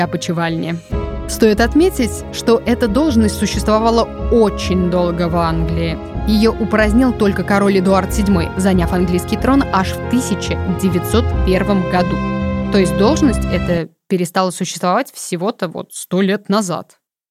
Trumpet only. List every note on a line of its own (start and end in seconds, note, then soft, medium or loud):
0.92 1.53 E4 medium
1.57 2.21 G#4 medium
2.22 3.54 A#4 medium
3.53 4.21 G#4 medium
4.19 4.86 C#5 medium
4.85 5.51 A#4 medium
5.49 6.14 G#4 medium
6.15 6.82 F4 medium
6.80 7.23 G#4 medium
7.45 8.71 A#4 medium
8.75 9.41 G#4 medium
9.39 10.06 C5 loud
10.04 10.68 A#4 loud
10.68 11.34 G#4 loud
11.33 12.62 C5 loud
12.63 13.28 C5 loud
13.27 13.69 E5 loud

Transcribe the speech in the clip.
опочивальни. Стоит отметить, что эта должность существовала очень долго в Англии. Ее упразднил только король Эдуард VII, заняв английский трон аж в 1901 году. То есть должность эта перестала существовать всего-то вот сто лет назад.